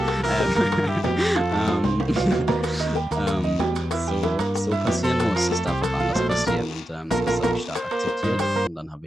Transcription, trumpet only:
0.00 0.23 A4 loud
0.23 0.53 A#4 loud
0.55 0.89 A#4 loud
0.88 1.03 G4 medium
1.03 1.37 G4 medium
1.36 1.84 A4 medium
4.88 4.95 G4 medium
5.03 5.36 A4 medium
5.34 5.49 A#4 medium
5.50 5.65 A4 medium
5.66 5.84 G4 medium
5.82 6.15 A4 loud
6.13 6.29 C5 medium
6.29 6.45 D5 medium
6.46 6.54 A#4 medium
7.11 7.19 A#4 loud
7.27 7.34 A#4 medium
7.42 7.50 A#4 medium
7.76 8.36 C5 medium
8.41 8.67 C5 loud

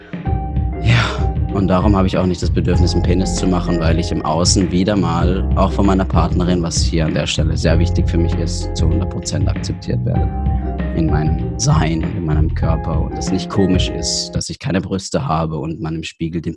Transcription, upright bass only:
0.27 1.32 C2 loud
1.37 1.49 A#1 medium
1.82 2.09 C2 medium
2.43 2.70 E1 loud
2.75 3.80 F1 loud
3.84 3.96 F1 loud
4.29 4.56 G1 medium
4.91 5.18 B1 medium
5.22 6.27 C2 loud
6.32 6.44 A#1 medium
6.77 7.04 C2 medium
7.38 7.65 E1 loud
7.69 8.75 F1 loud
8.79 8.91 F1 loud
9.24 9.51 G1 medium
9.86 10.12 B1 medium
10.17 11.22 C2 loud
11.27 11.39 A#1 medium
11.72 11.98 C2 medium
12.33 12.60 E1 loud

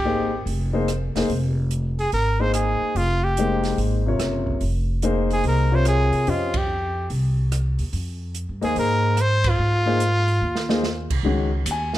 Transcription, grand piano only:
0.05 0.29 A#3 medium
0.05 0.30 D#4 medium
0.05 0.30 G#4 medium
0.05 0.30 C5 medium
0.73 0.86 A#3 medium
0.73 0.86 D#4 medium
0.73 0.87 G#4 medium
0.73 0.87 C5 medium
1.16 1.28 A#3 medium
1.16 1.29 D#4 medium
1.16 1.29 G#4 medium
1.16 1.29 C5 medium
2.39 2.92 A#3 medium
2.39 2.93 D#4 medium
2.39 2.93 G#4 medium
2.39 2.93 C5 medium
3.38 4.01 G#3 soft
3.38 4.01 A#3 medium
3.38 4.01 D#4 medium
3.38 4.02 C5 medium
4.06 4.59 C3 medium
4.06 4.59 F4 soft
4.06 4.60 A#4 soft
4.06 4.60 C#5 medium
5.03 5.66 A#3 medium
5.03 5.67 D#4 medium
5.03 5.67 G#4 medium
5.03 5.67 C5 medium
5.72 6.25 C3 medium
5.72 6.25 F4 medium
5.72 6.25 A#4 medium
5.72 6.25 C#5 medium
6.27 6.52 C#4 medium
6.27 6.52 G4 medium
6.27 6.52 C5 medium
6.27 6.53 D#5 medium
8.61 9.15 A#3 medium
8.61 9.15 D#4 medium
8.61 9.15 G#4 medium
8.61 9.15 C5 medium
9.86 9.99 A#3 medium
9.86 9.99 D#4 medium
9.86 9.99 G#4 medium
9.86 10.00 C5 medium
10.69 10.82 A#3 medium
10.69 10.82 D#4 medium
10.69 10.82 G#4 medium
10.69 10.83 C5 medium
11.24 11.49 D#3 medium
11.24 11.50 G#3 medium
11.24 11.50 C#4 medium
11.24 11.50 F#4 medium
11.71 11.95 G#5 medium

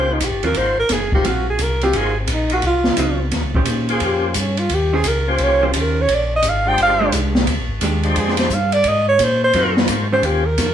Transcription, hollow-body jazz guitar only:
0.44 0.55 F#3 medium
0.44 0.55 C4 medium
0.44 0.55 F4 medium
1.25 1.45 F#3 medium
1.25 1.45 C4 medium
1.25 1.46 F4 medium
1.83 1.94 F#3 medium
1.83 1.94 C4 medium
1.83 1.94 F4 medium
2.99 3.19 F#3 medium
2.99 3.19 C4 medium
2.99 3.19 F4 medium
3.55 4.00 D#3 medium
3.55 4.00 C#4 medium
3.55 4.00 G4 medium
3.55 4.00 C5 medium
4.93 5.04 D#3 medium
4.93 5.05 C#4 medium
4.93 5.05 G4 medium
4.93 5.05 C5 medium
5.63 6.07 D#3 medium
5.63 6.07 C#4 medium
5.63 6.07 G4 medium
5.63 6.08 C5 medium
7.00 7.45 G#3 medium
7.00 7.45 D4 medium
7.00 7.46 G4 medium
7.83 8.35 G#3 medium
7.83 8.35 D4 medium
7.83 8.36 G4 medium
9.55 9.75 F#3 medium
9.55 9.75 C4 medium
9.55 9.76 F4 medium
10.12 10.23 D#3 medium
10.12 10.23 C#4 medium
10.12 10.24 G4 medium
10.12 10.24 C5 medium

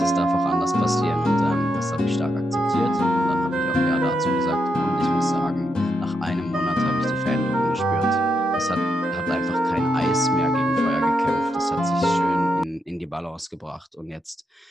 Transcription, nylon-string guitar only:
0.00 0.70 F3 medium
0.00 0.69 C#4 medium
0.00 0.69 G#4 medium
0.00 0.69 C5 medium
0.74 1.71 A#2 medium
0.74 1.06 G#3 soft
0.74 1.06 C#4 soft
0.74 1.06 F#4 medium
1.25 1.74 G#3 soft
1.25 1.74 C#4 medium
1.25 1.74 F#4 medium
1.74 2.72 A#2 medium
1.98 2.70 G#3 medium
1.98 2.69 C#4 medium
1.98 2.70 F#4 medium
2.73 3.71 G#2 medium
2.73 2.95 F#3 medium
2.73 2.95 C4 soft
2.73 2.95 F4 medium
2.99 3.70 F#3 medium
2.99 3.70 C4 medium
2.99 3.71 F4 medium
3.74 4.22 D#3 medium
3.74 4.06 F#3 soft
3.74 4.07 C4 medium
3.74 4.07 F4 medium
4.25 4.73 F#3 soft
4.25 4.73 C4 soft
4.25 4.73 E4 medium
4.75 5.72 C#3 medium
4.75 4.96 F3 soft
4.75 4.96 C4 soft
4.75 4.96 D#4 soft
5.00 5.71 F3 medium
5.00 5.71 C4 medium
5.00 5.71 D#4 medium
5.75 6.73 G#2 medium
5.75 6.21 F3 soft
5.75 6.22 C4 medium
5.75 6.21 D#4 medium
6.26 6.74 F3 soft
6.26 6.74 C4 soft
6.26 6.74 D#4 medium
6.76 7.73 C3 medium
6.76 7.08 G3 soft
6.76 7.08 A#3 medium
6.76 7.08 D#4 medium
7.26 7.75 G3 medium
7.26 7.76 A#3 medium
7.26 7.76 D#4 medium
7.77 8.74 G2 medium
8.01 8.72 G3 medium
8.01 8.72 A#3 medium
8.01 8.73 D#4 medium
8.76 9.73 F3 medium
8.76 9.08 C4 soft
8.76 9.08 D#4 soft
8.76 9.08 A4 soft
9.26 9.97 C4 medium
9.26 9.97 D#4 soft
9.26 9.98 A4 medium
9.77 10.74 C3 medium
10.01 10.72 C4 medium
10.01 10.72 D#4 medium
10.01 10.73 A4 medium
10.76 11.74 A#3 medium
10.76 11.23 C#4 medium
10.76 11.23 G#4 soft
10.76 11.23 C5 medium
11.27 11.98 C#4 medium
11.27 11.98 G#4 medium
11.27 11.98 C5 medium
11.77 12.63 F3 medium
12.01 12.63 C#4 medium
12.01 12.63 G#4 medium
12.01 12.63 C5 medium

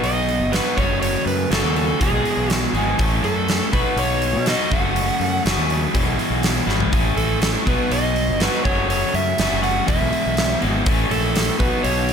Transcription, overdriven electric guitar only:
0.00 0.50 B2 medium
0.00 0.51 F#3 medium
0.00 0.51 B3 medium
0.00 0.52 D#4 medium
0.00 0.52 F#4 medium
0.51 0.75 B2 medium
0.51 0.76 F#3 medium
0.51 0.76 B3 medium
0.51 0.76 D#4 medium
0.51 0.77 F#4 medium
0.76 1.49 F#2 medium
0.76 1.49 C#3 medium
0.76 1.50 F#3 medium
0.76 1.50 A3 medium
0.76 1.50 C#4 medium
0.76 1.51 F#4 medium
1.50 1.99 F#2 medium
1.50 1.99 C#3 medium
1.50 1.99 F#3 medium
1.50 1.99 A3 medium
1.50 2.00 C#4 medium
1.50 2.00 F#4 medium
2.00 2.73 E2 medium
2.00 2.73 B2 medium
2.00 2.73 E3 medium
2.00 2.74 G#3 medium
2.00 2.73 B3 medium
2.00 2.73 G#4 medium
2.74 2.99 E2 medium
2.74 2.98 B2 medium
2.74 2.98 E3 medium
2.74 2.98 G#3 medium
2.74 2.98 B3 medium
2.74 2.97 G#4 medium
2.98 3.71 A2 medium
2.98 3.72 E3 medium
2.98 3.72 A3 medium
2.98 3.72 C#4 medium
2.98 3.73 A4 medium
3.72 4.45 B2 medium
3.72 4.46 F#3 medium
3.72 4.46 B3 medium
3.72 4.46 D#4 medium
3.72 4.47 F#4 medium
4.46 4.70 B2 medium
4.46 4.70 F#3 medium
4.46 4.70 B3 medium
4.46 4.71 D#4 medium
4.46 4.71 F#4 medium
4.71 5.43 F#2 medium
4.71 5.44 C#3 medium
4.71 5.44 F#3 medium
4.71 5.44 A3 medium
4.71 5.45 C#4 medium
4.71 5.45 F#4 medium
5.44 5.92 F#2 medium
5.44 5.93 C#3 medium
5.44 5.93 F#3 medium
5.44 5.94 A3 medium
5.44 5.94 C#4 medium
5.44 5.94 F#4 medium
5.94 6.66 E2 medium
5.94 6.67 B2 medium
5.94 6.67 E3 medium
5.94 6.67 G#3 medium
5.94 6.67 B3 medium
5.94 6.66 E4 medium
6.67 6.92 E2 medium
6.67 6.91 B2 medium
6.67 6.91 E3 medium
6.67 6.92 G#3 medium
6.67 6.91 B3 medium
6.67 6.91 E4 medium
6.92 7.65 A2 medium
6.92 7.65 E3 medium
6.92 7.65 A3 medium
6.92 7.66 C#4 medium
6.92 7.66 E4 medium
7.66 8.38 B2 medium
7.66 8.39 F#3 medium
7.66 8.39 B3 medium
7.66 8.39 D#4 medium
7.66 8.40 F#4 medium
8.39 8.63 B2 medium
8.39 8.63 F#3 medium
8.39 8.64 B3 medium
8.39 8.64 D#4 medium
8.39 8.64 F#4 medium
8.64 9.37 F#2 medium
8.64 9.37 C#3 medium
8.64 9.37 F#3 medium
8.64 9.38 A3 medium
8.64 9.38 C#4 medium
8.64 9.38 F#4 medium
9.38 9.86 F#2 medium
9.38 9.87 C#3 medium
9.38 9.87 F#3 medium
9.38 9.87 A3 medium
9.38 9.88 C#4 medium
9.38 9.88 F#4 medium
9.87 10.59 E2 medium
9.87 10.60 B2 medium
9.87 10.60 E3 medium
9.87 10.61 G#3 medium
9.87 10.60 B3 medium
9.87 10.60 E4 medium
10.61 10.86 E2 medium
10.61 10.85 B2 medium
10.61 10.85 E3 medium
10.61 10.85 G#3 medium
10.61 10.85 B3 medium
10.61 10.84 E4 medium
10.86 11.58 A2 medium
10.86 11.58 E3 medium
10.86 11.59 A3 medium
10.86 11.59 C#4 medium
10.86 11.59 E4 medium
11.59 12.13 B2 medium
11.59 12.13 F#3 medium
11.59 12.13 B3 medium
11.59 12.13 D#4 medium
11.59 12.13 F#4 medium

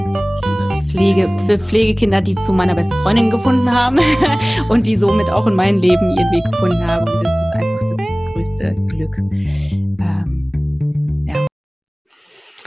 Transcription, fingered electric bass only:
0.05 0.16 G2 loud
0.19 0.40 G1 loud
0.46 0.57 G2 medium
0.59 0.70 G2 medium
0.72 0.94 D2 medium
0.99 1.21 G2 loud
1.27 1.49 G2 loud
1.54 1.76 F1 medium
1.82 2.03 G1 loud
2.09 2.20 G2 loud
2.22 2.33 G2 medium
2.37 2.58 G1 loud
2.64 2.75 G2 medium
2.77 2.88 G2 medium
2.91 3.18 D2 medium
3.18 3.40 G2 loud
3.45 3.67 G2 medium
3.72 3.94 G1 medium
3.99 4.21 A1 loud
4.27 4.38 A2 loud
4.41 4.52 A2 loud
4.54 4.76 A1 medium
4.82 4.92 A2 medium
4.95 5.06 A2 medium
5.09 5.30 E2 medium
5.36 5.58 A2 loud
5.64 5.85 A2 medium
5.91 6.12 G1 medium
6.17 6.39 A1 loud
6.45 6.55 A2 loud
6.58 6.69 A2 loud
6.72 6.93 A1 loud
7.00 7.10 A2 medium
7.13 7.24 A2 loud
7.27 7.48 E2 medium
7.54 7.76 A2 loud
7.81 8.03 A2 loud
8.09 8.30 F1 medium
8.36 8.57 G1 loud
8.63 8.73 G2 medium
8.77 8.87 G2 medium
8.90 9.12 G1 medium
9.17 9.28 G2 loud
9.31 9.42 G2 medium
9.45 9.66 D2 medium
9.72 9.93 G2 loud
9.99 10.20 G2 loud
10.26 10.48 C2 medium
10.54 10.75 D2 loud
10.81 10.91 D3 loud
10.95 11.05 D3 medium
11.08 11.30 D2 loud
11.35 11.46 D3 loud

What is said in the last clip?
Kinder, die Pflege, für Pflegekinder, die zu meiner besten Freundin gefunden haben und die somit auch in mein Leben ihren Weg gefunden haben. Und das ist einfach das größte Glück. Ähm, ja.